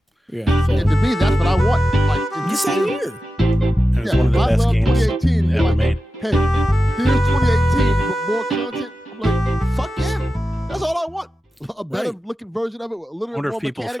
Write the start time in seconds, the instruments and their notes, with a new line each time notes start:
0.47 fingered electric bass E1, clean electric guitar D4 G4 B4, melodica G4
0.69 clean electric guitar D4 G4 B4
0.84 fingered electric bass G1, melodica A4
1.21 fingered electric bass F#1, clean electric guitar D4 G4 B4
1.43 clean electric guitar D4 G4 B4
1.57 fingered electric bass E1, melodica B4
1.93 fingered electric bass G1, clean electric guitar D4 G4 B4
2.14 clean electric guitar D4 G4 B4
2.31 melodica G4
2.67 clean electric guitar D4 G4 B4
2.88 clean electric guitar D4 G4 B4
3.39 fingered electric bass A1, clean electric guitar E4 G4 C5
3.61 clean electric guitar E4 G4 C5
3.77 fingered electric bass B1
4.12 fingered electric bass C2, clean electric guitar E4 G4 C5
4.34 clean electric guitar E4 G4 C5
4.50 fingered electric bass A1
4.86 fingered electric bass C2, clean electric guitar E4 G4 C5
5.08 clean electric guitar E4 G4 C5
5.23 fingered electric bass E2
5.59 fingered electric bass D#1, clean electric guitar E4 G4 C5
5.81 clean electric guitar E4 G4 C5
6.32 fingered electric bass E1, clean electric guitar D4 G4 B4, melodica G4
6.54 clean electric guitar D4 G4 B4
6.68 fingered electric bass G1, melodica A4
7.05 fingered electric bass F#1, clean electric guitar D4 G4 B4, melodica B4
7.27 clean electric guitar D4 G4 B4
7.42 fingered electric bass E1
7.78 fingered electric bass G1, clean electric guitar D4 G4 B4
7.99 clean electric guitar D4 G4 B4
8.50 clean electric guitar D4 G4 B4
8.73 clean electric guitar D4 G4 B4
9.24 fingered electric bass A1, clean electric guitar E4 G4 C5, melodica G4
9.46 clean electric guitar E4 G4 C5
9.60 fingered electric bass B1, melodica A4
9.97 fingered electric bass C2, clean electric guitar E4 G4 C5
10.19 clean electric guitar E4 G4 C5
10.34 fingered electric bass A1, melodica E4
10.70 fingered electric bass C2, clean electric guitar E4 G4 C5
10.93 clean electric guitar E4 G4 C5
11.08 fingered electric bass E2
11.44 fingered electric bass G#1, clean electric guitar E4 G4 C5
11.66 clean electric guitar E4 G4 C5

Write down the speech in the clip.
Yeah. So And to me, that's what I want. Like if the you same if, here. It was yeah, one of the best games 2018, you're ever like, made. hey, here's 2018, but more content. I'm like, fuck yeah, that's all I want. A better Right. looking version of it with a little I wonder if people mechanics.